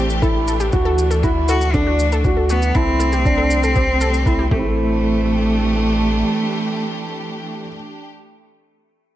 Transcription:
Already playing: sub bass A1, string section E3 A3 D4 G4, cello C4
0.10 shaker
0.22 felt piano E4, synth arpeggio sound A4, kick, shaker
0.48 synth arpeggio sound A4, shaker
0.60 synth arpeggio sound G4, shaker
0.73 sub bass D2, felt piano F#4, kick, shaker
0.85 synth arpeggio sound A4
0.98 shaker
1.11 string section F#4, synth arpeggio sound A4, shaker
1.23 felt piano E4, synth arpeggio sound F#4, kick, shaker
1.48 cello F#4, synth arpeggio sound A4, shaker
1.61 shaker
1.74 cello D4, felt piano D4, synth arpeggio sound A4, kick, shaker
1.87 synth arpeggio sound F#4
1.99 shaker
2.12 synth arpeggio sound A4, shaker
2.25 felt piano F#4, kick, shaker
2.37 synth arpeggio sound A4
2.49 cello B3, synth arpeggio sound F#4, shaker
2.62 shaker
2.75 sub bass C2, cello C4, felt piano E4, synth arpeggio sound A4, kick, shaker
3.00 synth arpeggio sound A4, shaker
3.13 synth arpeggio sound G4, shaker
3.25 felt piano D4, kick, shaker
3.38 synth arpeggio sound A4
3.51 shaker
3.63 string section G4, synth arpeggio sound A4, shaker
3.76 felt piano C4, synth arpeggio sound G4, kick, shaker
4.01 synth arpeggio sound A4, shaker
4.14 shaker
4.26 felt piano E4, synth arpeggio sound A4, kick, shaker
4.39 synth arpeggio sound G4
4.51 sub bass A1, string section E3, felt piano A3, cello A3, synth arpeggio sound G4, kick
4.55 string section A3, felt piano C4
4.59 felt piano E4 A4
4.90 string section D4
4.99 string section G4

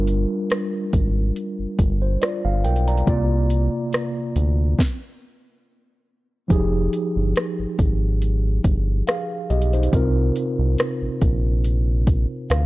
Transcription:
Already playing: analog synth bass G1, tine electric piano G3 D4 F4 A#4
0.07 closed hi-hat
0.50 cross-stick, closed hi-hat
0.93 analog synth bass G#1, kick, closed hi-hat
1.36 closed hi-hat
1.59 analog synth bass G1
1.79 analog synth bass G1, kick, closed hi-hat
2.02 tine electric piano C5
2.22 tine electric piano F4 D5, cross-stick, closed hi-hat
2.45 analog synth bass G1, tine electric piano F5
2.64 analog synth bass B1, tine electric piano A#4 G5, closed hi-hat
2.76 closed hi-hat
2.88 tine electric piano D5 A#5, closed hi-hat
2.97 closed hi-hat
3.06 analog synth bass C2, tine electric piano C3 A#3 F4 D5, kick, closed hi-hat
3.50 closed hi-hat
3.93 cross-stick, closed hi-hat
4.36 analog synth bass D2, closed hi-hat
4.79 kick, snare
6.48 analog synth bass F1, tine electric piano F3 D#4 G4 G#4, kick, closed hi-hat
6.93 closed hi-hat
7.16 analog synth bass G1
7.36 cross-stick, closed hi-hat
7.59 analog synth bass G#1
7.79 analog synth bass G#1, kick, closed hi-hat
8.22 closed hi-hat
8.64 analog synth bass G1, kick, closed hi-hat
9.07 tine electric piano G#4 F5, cross-stick, closed hi-hat
9.50 analog synth bass B1, tine electric piano G4 D#5, closed hi-hat
9.62 closed hi-hat
9.73 tine electric piano D#4 C5, closed hi-hat
9.83 closed hi-hat
9.91 analog synth bass C2, tine electric piano C3 C4 F4 A#4, kick, closed hi-hat
10.36 closed hi-hat
10.59 analog synth bass C2
10.78 cross-stick, closed hi-hat
11.02 analog synth bass A#1
11.21 analog synth bass A#1, kick, closed hi-hat
11.64 closed hi-hat
12.07 kick, closed hi-hat
12.50 analog synth bass D2, tine electric piano F5, cross-stick, closed hi-hat

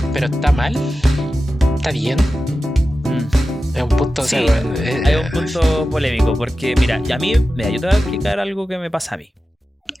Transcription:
Already playing: fingered electric bass D2
0.03 tine electric piano G3 C4 E4
0.17 tine electric piano D3, fingered electric bass D3, closed hi-hat, muted conga, low conga
0.32 tine electric piano G3 C4 E4, closed hi-hat
0.46 fingered electric bass D2, tine electric piano C4 E4, kick, closed hi-hat, low conga
0.60 tine electric piano D3
0.75 fingered electric bass D3, tine electric piano G3 C4 E4, closed hi-hat, muted conga
0.90 closed hi-hat
1.03 tine electric piano D3, fingered electric bass D3, kick, snare, closed hi-hat, high conga
1.18 tine electric piano G3 C4 E4
1.32 fingered electric bass C#2, tine electric piano C4 E4, open hi-hat, high conga
1.48 closed hi-hat, high conga
1.61 fingered electric bass D2, tine electric piano G3 C4 E4, kick, closed hi-hat, muted conga
1.77 closed hi-hat
1.90 fingered electric bass D3, tine electric piano D3, closed hi-hat, muted conga
2.05 tine electric piano G3 C4 E4, closed hi-hat
2.18 fingered electric bass D2, kick, snare, closed hi-hat, high conga
2.33 tine electric piano G3 C4 E4
2.47 tine electric piano D3, fingered electric bass D3, closed hi-hat, muted conga, low conga
2.62 tine electric piano G3 C4 E4, closed hi-hat
2.76 fingered electric bass D2, tine electric piano C4 E4, kick, closed hi-hat
2.91 tine electric piano D3
3.04 fingered electric bass D3, tine electric piano G3 C4 E4, closed hi-hat, muted conga, low conga
3.19 closed hi-hat
3.33 fingered electric bass D3, tine electric piano D3, kick, snare, closed hi-hat, high conga
3.48 tine electric piano G3 C4 E4, closed hi-hat
3.62 fingered electric bass D#2, tine electric piano C4 E4, open hi-hat
3.77 closed hi-hat, high conga
3.90 fingered electric bass E1, tine electric piano G3 D4 F#4, kick, closed hi-hat, muted conga
4.19 fingered electric bass E2, tine electric piano E3, closed hi-hat, muted conga
4.34 tine electric piano G3 D4 F#4, closed hi-hat
4.47 fingered electric bass E1, kick, snare, closed hi-hat, high conga
4.64 tine electric piano G3 D4 F#4
4.76 fingered electric bass E2, tine electric piano E3, closed hi-hat, muted conga, low conga
4.91 tine electric piano G3 D4 F#4, closed hi-hat
5.05 fingered electric bass E1, kick, closed hi-hat, low conga
5.20 tine electric piano E3
5.33 fingered electric bass E2, tine electric piano G3 D4 F#4, closed hi-hat, muted conga
5.48 closed hi-hat
5.62 fingered electric bass E2, tine electric piano E3, kick, snare, closed hi-hat, high conga
5.76 tine electric piano G3 D4 F#4
5.91 fingered electric bass D#1, tine electric piano D4 F#4, open hi-hat, high conga
6.06 closed hi-hat, high conga
6.19 fingered electric bass E1, tine electric piano G3 D4 F#4, kick, closed hi-hat, muted conga
6.35 closed hi-hat
6.48 fingered electric bass E2, tine electric piano E3, closed hi-hat, muted conga
6.63 tine electric piano G3 D4 F#4, closed hi-hat
6.76 fingered electric bass E1, kick, snare, closed hi-hat, high conga
6.91 tine electric piano G3 D4 F#4
7.05 fingered electric bass E2, tine electric piano E3, closed hi-hat, muted conga, low conga
7.20 tine electric piano G3 D4 F#4, closed hi-hat
7.34 fingered electric bass E1, tine electric piano D4 F#4, kick, closed hi-hat
7.49 tine electric piano E3
7.63 fingered electric bass E2, tine electric piano G3 D4 F#4, closed hi-hat, muted conga, low conga
7.78 closed hi-hat
7.91 fingered electric bass E2, tine electric piano E3, kick, snare, closed hi-hat, high conga
8.05 tine electric piano G3 D4 F#4
8.19 fingered electric bass D2, tine electric piano C4 E4, open hi-hat, high conga

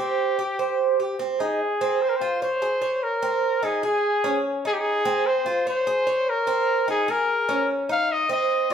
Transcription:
Already playing: trumpet G4
0.00 cuban tres C4
0.39 cuban tres G4
0.59 cuban tres C5
1.00 cuban tres G4
1.19 cuban tres C4
1.40 cuban tres D#4, trumpet G#4
1.81 cuban tres C4
2.02 trumpet C5
2.09 trumpet A#4
2.16 trumpet C5
2.21 cuban tres F4
2.42 trumpet C5, cuban tres C#5
2.62 cuban tres G#4
2.82 cuban tres C#5
3.03 trumpet A#4
3.22 cuban tres C4
3.63 cuban tres D#4, trumpet G#4
3.83 cuban tres G#4, trumpet G#4
4.24 cuban tres C#4
4.65 cuban tres D#4, trumpet G#4
4.73 trumpet G4
4.80 trumpet G#4
5.05 cuban tres C4
5.26 trumpet C5
5.46 cuban tres F4
5.67 trumpet C5, cuban tres C#5
5.87 cuban tres G#4
6.07 cuban tres C#5
6.29 trumpet A#4
6.47 cuban tres C4
6.88 cuban tres D#4, trumpet G#4
7.08 cuban tres G#4, trumpet A#4
7.49 cuban tres C#4
7.89 cuban tres D#4, trumpet F5
8.12 trumpet D#5
8.29 cuban tres C4, trumpet D#5

